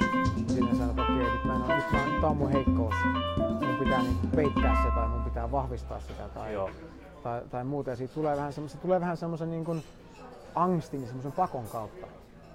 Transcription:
0.01 F3 C5, high conga, shekere
0.12 C4, low agogo
0.25 F2, shekere
0.37 high conga, shekere
0.48 C4, low conga, shekere
0.60 high conga, low agogo
0.72 C2 C4
0.98 A4, low agogo
1.09 C4
1.21 C5, low agogo
1.45 high conga, low conga
1.56 high conga
1.68 E4 B4, low agogo
1.92 C3 C5, high conga
2.06 D4, low agogo
2.17 E2
2.30 high conga
2.41 D4, low conga
2.53 high conga, low agogo
2.67 F2 C4
2.91 B4, low agogo
3.04 C4
3.15 D5, low agogo
3.37 E4, high conga, low conga
3.50 high conga
3.61 D4 C5, low agogo
3.85 F3 C5, high conga
3.97 C4, low agogo
4.09 F2
4.23 high conga
4.33 C4, low conga
4.44 high conga, low agogo
4.56 C2 C4 C5, high conga, low agogo
4.63 E5 G5
4.71 C6

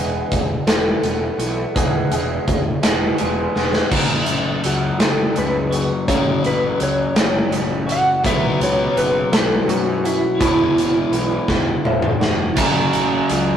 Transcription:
Already playing: E1 E3 G#3 B3 G#4 B4
0.32 E1, kick, closed hi-hat
0.66 E1 E3 B3 A4, snare, closed hi-hat
1.03 E1 E3 B3, closed hi-hat
1.38 B1 E3 B3, closed hi-hat
1.74 E1 E3 G#3 B3 G#4, kick, closed hi-hat
2.11 E1 E3 G#3 B3 G#4, closed hi-hat
2.48 E1, kick, closed hi-hat
2.83 E1 E3 G#3 B3 G#4, snare, closed hi-hat
3.18 E1 E3 G#3 B3 G#4, closed hi-hat
3.55 E1 E3 G#3 B3 G#4, snare
3.73 snare
3.90 F#1 F#2 C#3 F#3, kick, crash
4.26 A1 C#3, closed hi-hat
4.63 C#2 F#3 F#4, closed hi-hat
4.99 F#1 A3 A4, snare, closed hi-hat
5.35 C#2 C#4 B4, closed hi-hat
5.71 F#4, closed hi-hat
6.07 F#1 F#2 C#3 F#3 C#5, kick, closed hi-hat
6.43 A1 C#3 B4, closed hi-hat
6.78 C#2 F#3, closed hi-hat
6.83 C#5
7.15 F#1 A3, snare, closed hi-hat
7.20 C#5
7.50 A1 C#4, closed hi-hat
7.87 F#4, closed hi-hat
7.92 F#5
8.23 B1 B2 F#3 B3 E5, kick, closed hi-hat
8.60 C#2 F#3, closed hi-hat
8.64 C#5
8.95 F#1 F#3 B4, closed hi-hat
9.32 B1 B3 A4, snare, closed hi-hat
9.68 F#2 C#4 F#4, closed hi-hat
10.04 E4 F#4, closed hi-hat
10.39 E1 E2 B2 E3 E4, kick, closed hi-hat
10.75 F#1 B2, closed hi-hat
11.11 B1 E3, closed hi-hat
11.48 E1 B3, kick, snare
11.84 E1 E4, mid tom
12.02 mid tom
12.20 F#4, snare
12.56 F#1 F#2 C#3 F#3, kick, closed hi-hat, crash
12.93 A1, closed hi-hat
13.29 C#2, closed hi-hat

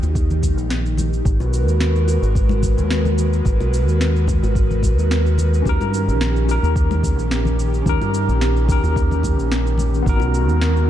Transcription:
Already playing: D#3 D#4 G4
0.03 D#2, high bongo, shaker
0.15 kick, shaker
0.31 low conga, shaker
0.43 kick, high conga, shaker
0.58 A#1, shaker
0.70 snare, shaker
0.86 shaker
0.97 high conga, low conga, shaker
1.13 shaker
1.25 G#1 G#3 F#4 A#4 B4, kick, shaker
1.40 B1, high bongo, shaker
1.53 shaker
1.67 D#2, shaker
1.80 snare, shaker
1.96 shaker
2.08 high bongo, shaker
2.22 G#1, shaker
2.35 kick, shaker
2.49 high conga, shaker
2.63 kick, low conga, shaker
2.77 D#2, high bongo, shaker
2.90 snare, shaker
3.05 low conga, shaker
3.18 shaker
3.33 shaker
3.45 G#1, kick, high conga, shaker
3.60 B1, high bongo, shaker
3.74 shaker
3.88 D#2, shaker
4.01 snare, shaker
4.16 shaker
4.27 kick, low conga, shaker
4.43 G#1, high bongo, shaker
4.55 kick, shaker
4.70 low conga, shaker
4.83 kick, high conga, shaker
4.98 D#2, shaker
5.11 snare, shaker
5.26 shaker
5.38 high bongo, high conga, low conga, shaker
5.54 shaker
5.62 D#2 C#4 D#4, kick
5.66 D#3 C#4 G4 A#4, shaker
5.80 G2, high bongo, shaker
5.94 shaker
6.08 A#1, shaker
6.21 snare, shaker
6.36 shaker
6.45 C#4 D#4
6.49 G4 A#4, high bongo, shaker
6.63 D#2, shaker
6.76 kick, shaker
6.91 high conga, shaker
7.03 kick, low conga, shaker
7.18 A#1, high bongo, shaker
7.31 snare, shaker
7.45 low conga, shaker
7.59 shaker
7.74 shaker
7.82 D#2 C#4 D#4, kick, high conga
7.87 G4 A#4, shaker
8.01 G2, high bongo, shaker
8.14 shaker
8.28 A#1, shaker
8.41 snare, shaker
8.57 shaker
8.65 C#4 D#4, kick, low conga
8.69 G4 A#4, shaker
8.83 D#2, high bongo, shaker
8.96 kick, shaker
9.11 low conga, shaker
9.23 kick, high conga, shaker
9.39 A#1, shaker
9.52 snare, shaker
9.67 shaker
9.78 high conga, low conga, shaker
9.94 shaker
10.02 G#1 G#3 B3 D#4 F#4 A#4, kick
10.07 F#4 A#4, shaker
10.20 B1, high bongo, shaker
10.34 shaker
10.49 D#2, shaker
10.61 snare, shaker
10.77 shaker
10.85 B3

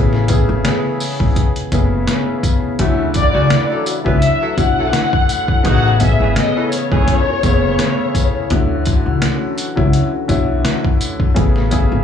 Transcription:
Already playing: A1 C#3 E3 A3 B3 G#4
0.13 snare
0.28 C#3 A3 B3 G#4, kick, closed hi-hat, tambourine
0.49 G#1
0.65 C#3 A3 B3 G#4, snare, closed hi-hat
1.00 open hi-hat, tambourine
1.20 G#1, kick
1.36 kick, closed hi-hat
1.56 closed hi-hat
1.72 F#1 C#3 A3 B3 G#4, kick, closed hi-hat, tambourine
2.07 snare, closed hi-hat
2.43 kick, closed hi-hat, tambourine
2.79 D2 C#3 D3 E3 F#3 A3 E4 F#4, kick, closed hi-hat
3.14 D5, kick, closed hi-hat, tambourine
3.34 C#2 C#3 A3 F#4
3.50 snare, closed hi-hat
3.70 F#3 E4 A4
3.86 closed hi-hat, tambourine
4.04 C#2 D3 F#3 B3 C#4 E4 G#4 B4, kick
4.20 E5, closed hi-hat
4.42 F#3 E4 A4
4.57 B1 D3 F#3 C#4 E4 F#5, kick, closed hi-hat, tambourine
4.78 F#3 E4 A4
4.93 snare, closed hi-hat
5.13 kick
5.29 closed hi-hat, tambourine
5.48 kick
5.63 A1 C#3 E3 F#3 A3 B3 D#4 F#4 G#4 F#5, kick, closed hi-hat
5.99 C#3 A3 B3 G#4 E5, kick, closed hi-hat, tambourine
6.20 G#1 E3 C#4 G#4
6.36 C#3 A3 B3 G#4 D#5, snare, closed hi-hat
6.56 E3 C#4 A4
6.72 C#5, closed hi-hat, tambourine
6.92 G#1 E3 C#4 G#4, kick
7.08 kick, closed hi-hat
7.43 F#1 C#3 A3 B3 G#4, kick, closed hi-hat, tambourine
7.79 snare, closed hi-hat
8.15 kick, closed hi-hat, tambourine
8.50 D2 D3 F#3 C#4 E4 F#4, kick, closed hi-hat
8.85 kick, closed hi-hat, tambourine
9.06 C#2
9.22 snare, closed hi-hat
9.58 closed hi-hat, tambourine
9.75 C#2 D3 F#3 C#4 E4, kick
9.93 closed hi-hat
10.28 B1 D3 F#3 C#4 E4, kick, closed hi-hat, tambourine
10.65 snare, closed hi-hat
10.85 kick
11.01 closed hi-hat, tambourine
11.20 kick
11.34 A1 C#3 A3 B3 G#4, kick, closed hi-hat
11.56 snare
11.71 C#3 A3 B3 G#4, kick, closed hi-hat, tambourine
11.92 G#1

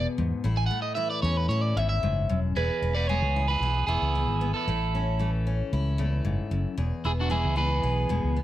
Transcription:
Already playing: B2 E3 G#3 B3 G#4
0.18 E2 G#2
0.44 A1 A2 E4
0.57 G#5
0.66 F#5
0.71 A3
0.82 D#5
0.95 E3 E4 E5
1.10 D5
1.22 E2 C#4 C#5
1.37 B4
1.48 A2 E4 C#5
1.62 D5
1.76 G#1 E2 E5
1.89 E5
2.03 F#1 G#2
2.29 E1 F#2
2.56 E1 E2 E4 G#4 B4
2.82 E1 E4
2.94 B4 D5
3.07 G#3 B3 G#4 C#5
3.22 C#2
3.36 E4
3.48 G#4 B4
3.60 B1 E4
3.87 E1 E2 B3 E4 G#4
4.01 C#2
4.15 E4
4.28 G#1
4.41 B3
4.54 E4 A4
4.67 A1 A2 E4
4.95 C#4
5.19 E3 A3
5.47 C#4
5.72 C#2 E4
5.98 E2 A3
6.24 F#1 G#2
6.51 F#1 F#2
6.77 E1 E2 G#4
7.04 E1 B3 E4 G#4
7.20 D4 F#4
7.30 E3 G#3 E4 G#4
7.45 C#2
7.56 B3 G#4 B4
7.83 B1 G#4
8.09 E1 B2 G#3
8.24 C#2
8.36 B3

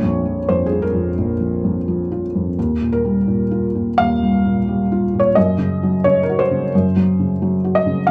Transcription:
Already playing: A#1 C#5
0.03 F2
0.25 F3
0.49 F2 C5
0.66 G#4
0.72 F4
0.82 A#4
0.94 F2
1.18 A#1
1.40 F3
1.65 F2
1.88 F3
2.12 F4
2.35 F2
2.58 D#2
2.81 A#2
2.92 A#4
3.05 G3
3.28 A#2
3.51 F4
3.75 A#2
3.98 D#2 F5
4.23 G3
4.46 A#2
4.68 G3
4.92 F4
5.14 A#2
5.20 C#5
5.35 F#2 D#5
5.58 C#3
5.83 F#3
6.04 C#3 C#5
6.23 A#4
6.29 F#4
6.39 C5
6.51 C#3
6.75 F#2
6.96 F#3
7.19 C#3
7.42 F#3
7.64 F#4
7.75 D#5
7.86 C#3
8.07 F5

